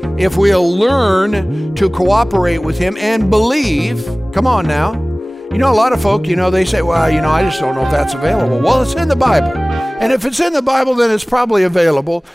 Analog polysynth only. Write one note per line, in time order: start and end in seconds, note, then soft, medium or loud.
0.00 2.30 C#4 medium
0.00 2.30 F4 medium
0.00 2.30 G#4 medium
0.00 0.16 C5 medium
0.00 0.16 F5 medium
0.04 2.30 A#4 medium
2.33 4.60 C#4 medium
2.33 4.60 F4 medium
2.33 4.61 G#4 medium
2.33 4.61 C5 medium
4.64 6.91 C#4 medium
4.64 6.91 F4 medium
4.64 6.91 G#4 medium
4.64 6.92 A#4 medium
6.95 7.01 C4 medium
6.95 9.22 F4 medium
6.95 9.22 G#4 medium
6.95 9.23 C#5 medium
7.01 9.24 C#4 medium
9.25 10.11 C#4 medium
9.25 10.11 F4 medium
9.25 10.11 G#4 medium
9.25 10.11 A#4 medium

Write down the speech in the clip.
if we'll learn to cooperate with Him and believe, come on now. You know, a lot of folk, you know, they say, well, you know, I just don't know if that's available. Well, it's in the Bible. And if it's in the Bible, then it's probably available.